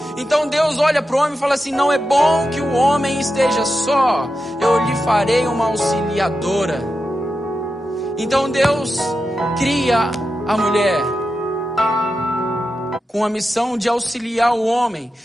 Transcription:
Already playing: E2 E3 F#3 B3 D#4 G#4 A4 E5 F#5 G#5 A5
0.00 B5 D#6
1.73 F#4 B4 D#5 F#5
2.17 E2 G#4 C#5 E5 G#5
2.42 B2
2.63 E3
2.83 G#3
3.04 C#4
3.25 E4
3.42 C#4 B4 E5 G#5 B5
3.65 E4
3.86 C#4
4.05 E4
4.25 C#4
4.45 E4
4.62 E2 C#5 F#5 A5 C#6
4.84 C#3
5.03 E3
5.23 A3
5.43 D#4
5.62 G#4
5.79 E2 G#4 C#5 E5 G#5
6.00 E3
6.20 F#3
6.41 A#3
6.60 D#4
6.81 G#4
7.03 F#4
7.22 G#4
7.43 F#4
7.63 G#4
7.83 F#4
8.03 G#4
8.25 A#3
8.43 F#3
8.63 E3
8.82 F#3
8.98 E3 A#4 D#5 F#5 A#5
9.21 F#3
9.38 E2 B4 E5 G#5 B5
9.61 B2
9.81 F#3
10.00 B3
10.21 D#4
10.40 G#4
10.58 F#4 D#5 G#5 B5 D#6
10.79 G#4
11.00 F#4
11.19 G#4
11.39 F#4
11.59 G#4
11.78 B3 E5 A5 C#6 E6
11.98 F#3
12.17 B2
12.36 F#3
12.55 B2
12.75 F#3
12.92 G2 B4 E5 G5 B5

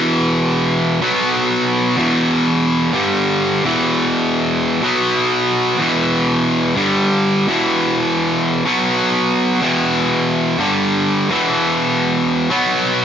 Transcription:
Already playing: E2 B2 E3
1.02 B2 F#3 B3
1.96 E2 B2 E3
2.93 G2 D3 G3
3.64 E2 B2 E3
4.83 B2 F#3 B3
5.79 E2 B2 E3
6.75 G2 D3 G3
7.48 E2 B2 E3
8.65 B2 F#3 B3
9.61 E2 B2 E3
10.58 G2 D3 G3
11.29 E2 B2 E3
12.50 B2 F#3 B3

